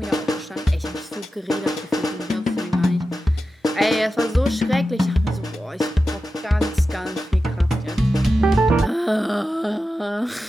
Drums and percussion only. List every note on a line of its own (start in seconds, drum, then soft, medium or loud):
0.02 snare soft
0.12 snare medium
0.12 hi-hat pedal medium
0.28 snare loud
0.56 snare medium
0.66 kick medium
0.66 hi-hat pedal medium
0.84 snare medium
0.94 snare soft
1.11 snare soft
1.22 hi-hat pedal medium
1.50 snare medium
1.66 snare loud
1.76 snare soft
1.76 hi-hat pedal medium
1.92 snare loud
2.03 snare loud
2.19 snare soft
2.30 hi-hat pedal medium
2.30 high tom medium
2.46 high tom loud
2.57 snare medium
2.73 mid tom loud
2.83 hi-hat pedal medium
2.83 mid tom loud
3.00 mid tom medium
3.11 snare soft
3.27 kick medium
3.37 hi-hat pedal medium
3.65 snare loud
3.81 snare loud
3.91 snare loud
3.91 hi-hat pedal medium
4.18 snare medium
4.35 kick medium
4.45 hi-hat pedal medium
4.45 high tom medium
4.61 high tom loud
4.73 mid tom loud
4.99 hi-hat pedal medium
4.99 mid tom loud
5.16 kick medium
5.27 floor tom loud
5.43 snare soft
5.53 hi-hat pedal medium
5.80 snare loud
5.97 kick medium
6.07 snare medium
6.07 hi-hat pedal medium
6.23 snare soft
6.35 snare medium
6.51 kick medium
6.61 snare loud
6.61 hi-hat pedal medium
6.78 kick medium
6.89 snare soft
7.05 snare soft
7.16 snare medium
7.16 hi-hat pedal medium
7.33 kick medium
7.45 floor tom loud
7.60 kick medium
7.70 floor tom loud
7.70 hi-hat pedal medium
7.87 snare soft
7.98 kick soft
7.98 ride medium
8.14 snare medium
8.24 kick soft
8.24 hi-hat pedal medium
8.24 ride medium
8.52 kick soft
8.52 snare soft
8.52 ride medium
8.68 kick medium
8.78 kick soft
8.78 hi-hat pedal medium
8.78 ride medium